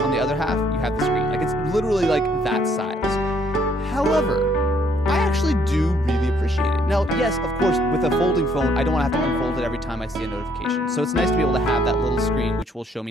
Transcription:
Already playing: sub bass D1, grand piano D3 A3 D4
0.00 nylon-string guitar A4
0.48 sub bass A1, grand piano A3
0.99 sub bass D1, grand piano D3, nylon-string guitar F#4
2.03 nylon-string guitar F#4
2.51 grand piano A3
3.02 sub bass G1, grand piano G3, nylon-string guitar G4
3.54 grand piano D4, nylon-string guitar A4
4.04 grand piano G3, nylon-string guitar B4
4.54 sub bass D2, grand piano D4
4.79 nylon-string guitar A4
5.06 grand piano G3, nylon-string guitar G4
6.08 nylon-string guitar G4
6.58 grand piano D4
7.08 sub bass E1, grand piano E3, nylon-string guitar E4
7.59 grand piano B3, nylon-string guitar F#4
8.10 grand piano E3, nylon-string guitar G#4
8.60 sub bass B1, grand piano B3
9.12 sub bass E1, grand piano E3, nylon-string guitar E4
10.15 nylon-string guitar E4
10.65 grand piano B3
11.15 sub bass A1, grand piano A3, nylon-string guitar F#4
11.66 grand piano E4, nylon-string guitar G#4
12.17 grand piano A3

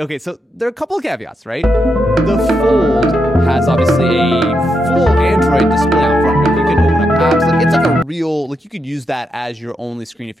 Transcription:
1.63 analog synth bass A1, analog synth pad C3 A3 B3 E4, synth pluck A3, felt piano B4, supersaw synth E5
1.74 analog synth pad C3 A3 B3 E4, synth pluck A4
1.85 analog synth pad C3 A3 B3 E4, synth pluck C4
1.96 synth pluck G#3, supersaw synth C5
2.06 synth pluck A2, analog synth pad C3 A3 B3 E4
2.17 analog synth pad C3 A3 B3 E4, synth pluck E3, percussion blips
2.28 analog synth pad C3 A3 B3 E4, synth pluck A3, supersaw synth E5
2.39 synth pluck A4
2.49 analog synth pad C3 A3 B3 E4, synth pluck A3, felt piano A4, percussion blips
2.60 synth pluck A4, supersaw synth D5
2.71 analog synth pad C3 A3 B3 E4, synth pluck C4
2.81 synth pluck G#3, supersaw synth F5
2.92 synth pluck A2, analog synth pad C3 A3 B3 E4
3.03 synth pluck E3, supersaw synth E5, percussion blips
3.13 analog synth pad C3 A3 B3 E4, synth pluck A3, felt piano G#4
3.24 synth pluck A4
3.35 analog synth bass F2, analog synth pad C3 F3 A3 F4, synth pluck F3, supersaw synth F5
3.46 analog synth pad C3 F3 A3 F4, synth pluck F4
3.56 analog synth pad C3 F3 A3 F4, synth pluck A3
3.67 synth pluck E3, supersaw synth D5
3.78 synth pluck F2, analog synth pad C3 F3 A3 F4, felt piano C5
3.89 synth pluck C3, analog synth pad C3 F3 A3 F4, percussion blips
3.99 analog synth pad C3 F3 A3 F4, synth pluck F3, supersaw synth F5
4.10 synth pluck F4
4.21 analog synth pad C3 F3 A3 F4, synth pluck F3
4.32 synth pluck F4, supersaw synth E5
4.42 analog synth pad C3 F3 A3 F4, synth pluck A3, percussion blips
4.53 synth pluck E3, supersaw synth G#5
4.64 synth pluck F2, analog synth pad C3 F3 A3 F4
4.74 synth pluck C3, supersaw synth F5
4.85 analog synth pad C3 F3 A3 F4, synth pluck F3
4.96 synth pluck F4
5.06 analog synth bass D2, analog synth pad D3 F3 A3 F4, synth pluck D4, felt piano A4, supersaw synth A5
5.17 analog synth pad D3 F3 A3 F4, synth pluck D5
5.28 analog synth pad D3 F3 A3 F4, synth pluck F4
5.38 synth pluck C4, supersaw synth F5
5.49 synth pluck D3, analog synth pad D3 F3 A3 F4
5.60 analog synth pad D3 F3 A3 F4, synth pluck A3, percussion blips
5.70 analog synth pad D3 F3 A3 F4, synth pluck D4, supersaw synth A5
5.81 synth pluck D5
5.92 analog synth pad D3 F3 A3 F4, synth pluck D4, felt piano A4, percussion blips
6.03 synth pluck D5, supersaw synth G#5
6.13 analog synth pad D3 F3 A3 F4, synth pluck F4
6.24 synth pluck C4, supersaw synth B5
6.35 synth pluck D3, analog synth pad D3 F3 A3 F4
6.46 synth pluck A3, supersaw synth A5, percussion blips
6.56 analog synth pad D3 F3 A3 F4, synth pluck D4, felt piano G#4
6.67 synth pluck D5
6.78 analog synth bass E2, analog synth pad B2 E3 G#3 E4, synth pluck E3, supersaw synth G#5
6.88 analog synth pad B2 E3 G#3 E4, synth pluck E4
6.99 analog synth pad B2 E3 G#3 E4, synth pluck G#3
7.10 synth pluck D3, supersaw synth E5
7.21 synth pluck E2, analog synth pad B2 E3 G#3 E4, felt piano B4
7.31 analog synth pad B2 E3 G#3 E4, synth pluck B2, percussion blips
7.42 analog synth pad B2 E3 G#3 E4, synth pluck E3, supersaw synth G#5
7.53 synth pluck E4
7.63 analog synth pad B2 E3 G#3 E4, synth pluck E3
7.74 synth pluck E4, supersaw synth F5
7.85 analog synth pad B2 E3 G#3 E4, synth pluck B2, percussion blips
7.95 synth pluck E3, supersaw synth E5

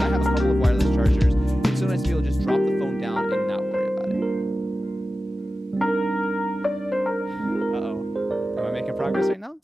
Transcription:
Already playing: fingered electric bass C2, ambient pad D#3 A#3 C4, tine electric piano G3 C4 D4 D#4 F#4 G4 A#4
0.00 felt piano A#4
0.23 felt piano A#4, shaker
0.37 felt piano G4, closed hi-hat
0.64 kick, closed hi-hat, shaker
0.77 fingered electric bass C2, ambient pad D#3 F4 D5, tine electric piano G3 D4 D#4, closed hi-hat, shaker
0.83 tine electric piano F4 A#4
1.06 kick, snare, shaker
1.21 fingered electric bass C2, kick, closed hi-hat
1.48 shaker
1.64 fingered electric bass C3, snare, closed hi-hat, shaker
1.89 shaker
2.05 fingered electric bass C2, closed hi-hat, shaker
2.33 shaker
2.40 tine electric piano G3 C4
2.47 tine electric piano D#4 F4, felt piano G4
2.55 tine electric piano A#4
3.16 felt piano A#4
3.32 felt piano C5
3.74 felt piano C5
4.07 tine electric piano G3 A#3
4.14 tine electric piano D4 F4
4.22 tine electric piano A#4
5.73 tine electric piano G3 C4
5.80 tine electric piano D4, felt piano A#4
5.84 tine electric piano D#4 A#4
6.64 felt piano D5
6.92 felt piano C5
7.06 felt piano A#4
7.40 tine electric piano G#3 C4
7.48 tine electric piano D#4
7.52 tine electric piano F4 G#4
7.62 tine electric piano A#4
8.16 tine electric piano G#4 C5
8.31 tine electric piano A#4 D5
8.57 tine electric piano C5 D#5
8.99 tine electric piano G4 A#4
9.06 tine electric piano G3 C4
9.14 tine electric piano D#4 F4, felt piano G4
9.22 tine electric piano A#4

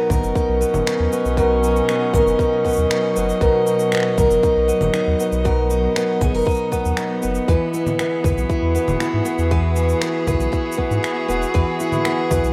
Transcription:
Already playing: steel-string acoustic guitar B2 B3 D#4, string quartet B2 F#3 A#5
0.00 string quartet D#5
0.10 sub bass B1, steel-string acoustic guitar A#4, kick, low conga, shaker
0.17 string quartet C#4
0.24 sub bass F#1, shaker
0.35 steel-string acoustic guitar D#4, kick, shaker
0.49 sub bass B1
0.61 steel-string acoustic guitar B3, shaker
0.74 sub bass F#1, low conga, shaker
0.86 steel-string acoustic guitar D#4, finger snap, shaker
1.00 sub bass D#2
1.13 steel-string acoustic guitar B3, shaker
1.25 sub bass B1, shaker
1.37 steel-string acoustic guitar B2 A#4, kick, shaker
1.64 steel-string acoustic guitar D#4, shaker
1.76 shaker
1.89 steel-string acoustic guitar B3, finger snap, shaker
2.14 sub bass B1, steel-string acoustic guitar A#4, kick, low conga, shaker
2.26 sub bass F#1, shaker
2.39 steel-string acoustic guitar D#4, kick, shaker
2.65 steel-string acoustic guitar B3, kick, shaker
2.68 shaker
2.70 shaker
2.73 shaker
2.76 sub bass D#2, shaker
2.78 shaker
2.90 steel-string acoustic guitar D#4, finger snap, shaker
3.16 sub bass F#1, steel-string acoustic guitar B3, shaker
3.29 shaker
3.41 sub bass B1, steel-string acoustic guitar B2 A#4, kick, shaker
3.66 steel-string acoustic guitar D#4, shaker
3.79 shaker
3.92 steel-string acoustic guitar B3, finger snap, shaker
3.95 finger snap
3.97 finger snap
4.00 finger snap
4.03 finger snap
4.18 sub bass B1, steel-string acoustic guitar A#4, kick, low conga, shaker
4.30 sub bass F#1, shaker
4.43 steel-string acoustic guitar D#4, kick, shaker
4.52 string quartet B3
4.57 sub bass B1
4.68 steel-string acoustic guitar B3, shaker
4.81 sub bass F#1, low conga, shaker
4.94 steel-string acoustic guitar D#4, finger snap, shaker
5.08 sub bass D#2
5.20 steel-string acoustic guitar B3, shaker
5.32 sub bass B1, shaker
5.45 steel-string acoustic guitar B2 A#4, kick, shaker
5.70 steel-string acoustic guitar D#4, shaker
5.96 steel-string acoustic guitar B3, finger snap, shaker
6.21 sub bass B1, steel-string acoustic guitar G#4, kick, low conga, shaker
6.34 sub bass F#1, steel-string acoustic guitar A#4, shaker
6.38 shaker
6.41 shaker
6.45 steel-string acoustic guitar D#4, kick, shaker
6.48 shaker
6.50 shaker
6.54 shaker
6.57 shaker
6.72 steel-string acoustic guitar B3, kick, shaker
6.85 sub bass D#2, shaker
6.97 steel-string acoustic guitar D#4, finger snap, shaker
7.22 sub bass F#1, steel-string acoustic guitar B3, shaker
7.35 shaker
7.48 sub bass E2, string quartet E3, steel-string acoustic guitar E3 B4, kick, shaker
7.74 steel-string acoustic guitar E4, shaker
7.86 low conga, shaker
7.99 steel-string acoustic guitar B3, finger snap, shaker
8.10 string quartet G#4
8.24 sub bass E2, steel-string acoustic guitar B4, kick, low conga, shaker
8.29 string quartet F#4
8.38 sub bass B1, shaker
8.49 steel-string acoustic guitar E4, kick, shaker
8.62 sub bass E2
8.75 steel-string acoustic guitar B3, shaker
8.88 sub bass E1, low conga, shaker
9.00 steel-string acoustic guitar E4, finger snap, shaker
9.14 sub bass G#2
9.25 steel-string acoustic guitar B3, shaker
9.38 sub bass E2, shaker
9.51 steel-string acoustic guitar E3 B4, kick, shaker
9.76 steel-string acoustic guitar E4, shaker
9.89 shaker
10.02 steel-string acoustic guitar B3, finger snap, shaker
10.27 sub bass E2, steel-string acoustic guitar B4, kick, low conga, shaker
10.40 sub bass B1, shaker
10.52 steel-string acoustic guitar E4, kick, shaker
10.72 shaker
10.77 steel-string acoustic guitar B3, kick
10.91 sub bass G#2, shaker
11.03 steel-string acoustic guitar E4, finger snap, shaker
11.28 sub bass E1, steel-string acoustic guitar B3, shaker
11.42 shaker
11.54 sub bass E2, steel-string acoustic guitar E3 B4, kick, shaker
11.80 steel-string acoustic guitar E4, shaker
11.92 low conga, shaker
12.05 steel-string acoustic guitar B3, finger snap, shaker
12.31 sub bass E2, steel-string acoustic guitar B4, kick, low conga, shaker
12.44 sub bass B1, shaker

